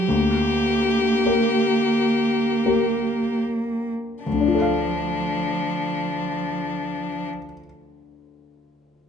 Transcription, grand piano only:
0.09 1.22 D2 soft
1.26 2.60 A#3 soft
1.26 2.60 G4 soft
1.26 2.60 A#4 soft
2.66 4.23 A#3 soft
2.66 4.22 G4 soft
2.66 4.23 A#4 soft
4.26 7.30 D2 soft
4.33 7.37 D3 soft
4.40 7.43 D4 soft
4.48 7.51 F4 soft
4.55 7.58 A4 soft
4.62 7.65 F5 soft

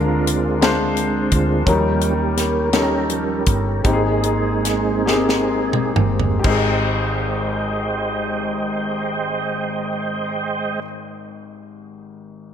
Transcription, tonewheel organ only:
0.00 1.63 D3 soft
0.00 1.63 G#3 soft
0.00 1.63 C4 medium
0.00 0.59 F4 medium
0.00 0.32 A#4 medium
1.32 1.64 F4 medium
1.67 2.13 F3 soft
1.67 2.14 G3 soft
1.67 2.70 A#3 medium
1.67 2.14 C#4 medium
1.67 2.70 G4 medium
2.74 3.10 C#4 medium
2.74 3.82 G4 medium
2.74 3.82 A#4 medium
3.10 3.44 F3 soft
3.10 3.44 G3 soft
3.10 3.44 C#4 soft
3.85 5.03 G#3 soft
3.85 5.03 A#3 soft
3.85 5.93 C4 medium
3.85 5.93 D#4 medium
3.85 5.94 G#4 medium
5.97 6.41 G3 soft
5.97 6.41 A#3 soft
5.97 6.42 C4 soft
6.46 10.80 G#3 medium
6.46 10.80 C5 soft
6.46 10.80 D#5 medium
6.46 10.80 G5 soft

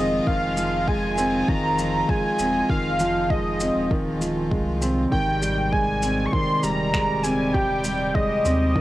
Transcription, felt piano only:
0.00 0.27 D#3 medium
0.00 0.57 F3 loud
0.00 0.87 G#3 medium
0.00 1.18 C4 medium
0.27 0.56 D#3 loud
0.57 0.86 F3 medium
0.87 1.05 G#3 medium
1.18 1.47 C4 loud
1.48 1.77 D#3 loud
1.78 2.07 F3 medium
2.09 2.38 G#3 medium
2.39 2.68 C4 medium
2.70 2.98 D#3 medium
3.00 3.29 F3 loud
3.30 3.47 G#3 medium
3.61 3.78 C4 medium
3.91 4.19 D#3 loud
4.21 4.50 F3 medium
4.51 4.68 G#3 medium
4.81 5.10 C4 medium
5.12 5.41 D#3 loud
5.42 5.71 G3 medium
5.72 6.01 G#3 medium
6.02 6.31 C4 medium
6.33 6.62 D#3 medium
6.63 6.92 G3 medium
6.93 7.11 G#3 medium
7.24 7.41 C4 medium
7.54 7.83 G4 loud
7.85 8.13 G3 medium
8.15 8.32 G#3 medium
8.45 8.74 C4 medium
8.75 8.81 D#3 loud

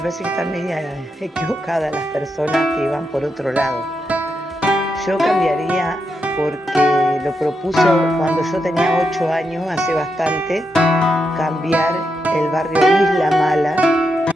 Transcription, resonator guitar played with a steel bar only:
0.00 1.33 E4 medium
2.53 4.62 E4 medium
4.67 5.19 G4 medium
5.20 6.16 F#4 medium
6.16 6.64 E4 medium
6.67 6.74 G4 medium
6.75 7.73 F#4 medium
7.77 8.80 E4 medium
8.76 10.23 F#4 medium
10.75 12.22 E4 medium
12.81 13.15 G4 medium
13.15 13.27 F#4 medium
13.31 13.78 F#4 medium
13.83 14.28 E4 medium

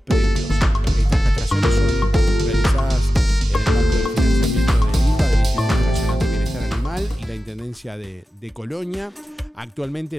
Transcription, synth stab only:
0.10 1.60 A#3 loud
0.10 1.60 F4 medium
0.10 1.61 G4 medium
0.10 1.61 A4 loud
1.63 2.11 A#3 medium
1.63 2.11 F4 medium
1.63 2.11 G4 medium
1.63 2.11 A#4 medium
2.13 3.63 A#3 medium
2.13 3.64 F4 medium
2.13 3.64 G4 medium
2.13 3.64 A4 loud
3.66 4.14 A#3 medium
3.66 4.14 F4 medium
3.66 4.15 G4 medium
3.66 4.15 A4 medium
4.16 5.67 E3 loud
4.16 5.67 A3 medium
4.16 5.67 C4 medium
4.16 5.68 G4 loud
5.69 6.18 E3 medium
5.69 6.18 A3 medium
5.69 6.18 C4 medium
5.69 6.18 G4 medium
6.20 7.70 E3 loud
6.20 7.70 A3 medium
6.20 7.71 C4 medium
6.20 7.71 G4 loud

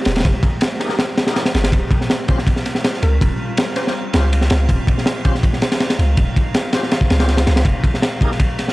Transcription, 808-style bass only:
0.06 0.23 D#1 loud
0.25 0.34 F1 loud
1.55 1.71 G1 loud
1.73 1.81 D#1 loud
3.03 3.19 C#2 loud
3.21 3.30 D#1 loud
4.14 4.49 C#2 medium
4.51 4.67 C#2 loud
4.69 4.78 D#1 loud
5.99 6.16 C#2 loud
6.17 6.26 D#1 loud
7.10 7.46 C#2 medium
7.47 7.64 C#2 loud
7.65 7.74 F1 loud

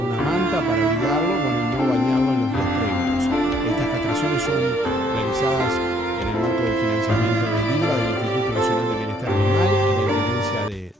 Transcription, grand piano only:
0.00 0.14 D2 medium
0.00 0.21 A2 soft
0.00 0.21 D4 soft
0.00 0.20 F4 soft
0.18 2.50 D2 medium
0.18 2.50 D3 medium
1.01 1.75 D4 medium
1.01 1.75 F4 medium
1.01 1.75 A4 medium
1.78 2.50 D4 medium
1.78 2.50 F4 medium
1.78 2.50 A4 medium
2.54 4.80 F1 medium
2.54 4.80 F2 medium
3.31 4.03 D4 medium
3.31 4.03 F4 medium
3.31 4.03 A4 medium
4.08 4.80 D4 medium
4.08 4.80 F4 medium
4.08 4.80 A4 medium
4.84 7.05 F1 medium
4.84 7.05 F2 medium
5.59 6.30 C4 medium
5.59 6.30 F4 medium
5.59 6.30 A4 medium
6.33 7.05 C4 soft
6.33 7.05 F4 medium
6.33 7.05 A4 medium
7.09 9.23 A1 medium
7.09 9.23 A2 medium
7.81 8.51 C4 medium
7.81 8.51 F4 soft
7.81 8.51 A4 medium
8.55 9.23 C4 medium
8.55 9.23 F4 medium
8.55 9.23 A4 medium
9.27 10.68 G1 medium
9.27 10.68 G2 medium
10.09 10.68 A#3 medium
10.09 10.68 D4 medium
10.09 10.68 A#4 medium

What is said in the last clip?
una manta para abrigarlo, bueno, y no bañarlo en los días previos. Estas castraciones son realizadas en el marco del financiamiento del INBA, del Instituto Nacional de Bienestar Animal y la Intendencia de,